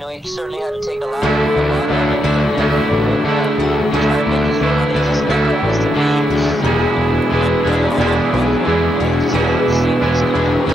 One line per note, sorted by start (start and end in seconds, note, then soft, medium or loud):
0.24 0.58 F#4 medium
0.57 1.27 G#4 loud
1.22 1.44 D2 medium
1.22 1.89 D3 medium
1.22 1.88 E3 medium
1.22 1.91 A3 medium
1.22 10.73 D4 medium
1.22 1.92 D4 medium
1.22 2.24 A4 medium
1.22 1.94 A4 medium
1.22 6.59 E5 medium
1.22 10.73 E6 medium
1.26 1.92 E4 medium
1.26 1.92 A4 loud
1.56 1.78 D2 medium
1.89 2.12 D2 medium
1.89 2.57 D3 medium
1.89 2.58 E3 medium
1.89 2.28 A3 medium
1.89 2.26 D4 medium
1.89 2.23 A4 medium
1.89 2.26 C#5 medium
1.93 2.24 E4 medium
2.23 2.45 D2 medium
2.23 2.60 D4 medium
2.23 2.60 E4 medium
2.23 2.59 A4 medium
2.23 2.92 D5 loud
2.23 2.58 G#5 medium
2.28 2.58 A3 medium
2.57 2.79 D2 medium
2.57 3.24 D3 medium
2.57 3.24 E3 medium
2.57 3.25 A3 medium
2.57 3.27 D4 loud
2.57 2.92 A4 medium
2.57 3.27 A4 medium
2.61 3.28 E4 medium
2.91 3.13 A1 medium
2.91 3.24 F#4 medium
3.24 3.46 D3 medium
3.24 3.92 D3 medium
3.24 3.92 E3 medium
3.24 3.93 A3 medium
3.24 3.95 D4 medium
3.24 3.98 G#4 loud
3.28 3.96 E4 medium
3.28 3.93 A4 medium
3.58 3.80 D2 medium
3.58 3.94 F#4 medium
3.92 4.14 D2 medium
3.92 4.58 D3 medium
3.92 4.60 E3 medium
3.92 4.60 A3 medium
3.92 4.61 D4 medium
3.92 4.61 A4 medium
3.92 4.62 A4 medium
3.92 10.73 G#5 medium
3.97 4.62 E4 medium
3.97 4.65 A4 loud
4.27 4.48 D2 medium
4.60 4.82 D2 medium
4.60 5.27 D3 medium
4.60 5.28 E3 medium
4.60 4.96 A3 medium
4.60 4.95 D4 medium
4.60 4.93 E4 medium
4.60 5.34 B4 medium
4.64 4.93 A4 medium
4.94 5.16 D2 medium
4.94 5.28 A3 medium
4.94 5.30 D4 medium
4.94 5.31 E4 medium
4.94 5.30 A4 medium
4.94 5.29 G#5 medium
5.28 5.50 D2 medium
5.28 5.95 D3 medium
5.28 5.93 E3 medium
5.28 5.97 A3 medium
5.28 5.99 D4 medium
5.28 5.99 E4 medium
5.28 5.63 A4 medium
5.28 5.96 A4 medium
5.32 5.67 A4 medium
5.63 5.84 A1 loud
5.63 6.01 F#4 medium
5.94 6.17 D3 medium
5.94 6.62 D3 medium
5.94 6.62 E3 medium
5.94 6.62 A4 medium
5.98 6.63 A3 medium
5.98 6.66 D4 medium
5.98 6.66 E4 medium
5.98 6.65 G#4 medium
6.30 6.51 D2 medium
6.30 6.64 F#4 medium
6.61 6.85 E1 loud
6.61 7.68 E2 medium
6.61 7.65 B2 medium
6.61 7.29 E3 medium
6.61 7.31 B3 medium
6.61 7.70 G#4 medium
6.61 9.30 B5 medium
6.65 7.31 G#3 loud
6.65 7.33 D4 medium
6.65 7.33 E4 loud
6.65 7.33 G#4 loud
6.65 7.35 G#4 medium
6.97 7.18 E1 medium
7.30 7.52 E1 medium
7.30 7.66 E3 medium
7.30 7.65 G#3 medium
7.30 7.68 B3 medium
7.30 7.64 D4 medium
7.30 7.64 G#4 medium
7.34 7.63 E4 medium
7.34 7.70 B4 medium
7.63 7.86 E1 medium
7.63 7.99 E3 medium
7.63 7.99 G#3 medium
7.63 8.01 D4 medium
7.63 8.01 E4 medium
7.63 8.00 F#4 medium
7.63 8.00 G#4 medium
7.68 7.98 B3 medium
7.68 8.36 D5 loud
7.98 8.19 E1 medium
7.98 9.00 E2 medium
7.98 9.00 B2 medium
7.98 8.64 E3 medium
7.98 8.65 G#3 medium
7.98 8.65 B3 medium
7.98 8.68 D4 medium
7.98 8.68 E4 medium
7.98 8.32 G#4 medium
7.98 8.67 G#4 medium
8.33 8.54 B1 medium
8.33 8.69 F#4 medium
8.33 9.00 G#4 medium
8.65 8.88 E2 medium
8.65 9.33 E3 medium
8.65 9.33 G#3 medium
8.65 9.32 B3 medium
8.65 9.34 D4 medium
8.65 9.34 E4 medium
8.65 9.34 G#4 medium
9.00 9.21 E1 medium
9.00 9.34 F#4 medium
9.32 9.54 E1 medium
9.32 10.34 E2 medium
9.32 10.35 B2 loud
9.32 9.98 E3 medium
9.32 10.00 G#3 medium
9.32 10.00 B3 medium
9.32 10.01 D4 loud
9.32 10.02 E4 medium
9.32 10.01 G#4 medium
9.32 10.02 G#4 medium
9.32 10.73 B4 loud
9.32 10.73 C#6 medium
9.68 9.89 E1 medium
9.99 10.23 E1 medium
9.99 10.35 E3 medium
9.99 10.33 G#3 medium
9.99 10.36 B3 medium
9.99 10.33 D4 medium
9.99 10.32 E4 medium
10.03 10.33 G#4 medium
10.33 10.56 E1 medium
10.33 10.68 E3 medium
10.33 10.68 G#3 medium
10.33 10.69 D4 medium
10.33 10.70 E4 medium
10.33 10.69 F#4 medium
10.33 10.69 G#4 medium
10.37 10.67 B3 medium
10.66 10.73 E1 medium
10.66 10.73 E2 medium
10.66 10.73 B2 medium
10.66 10.73 E3 medium
10.66 10.73 G#3 medium
10.66 10.73 B3 medium
10.66 10.73 D4 medium
10.66 10.73 G#4 medium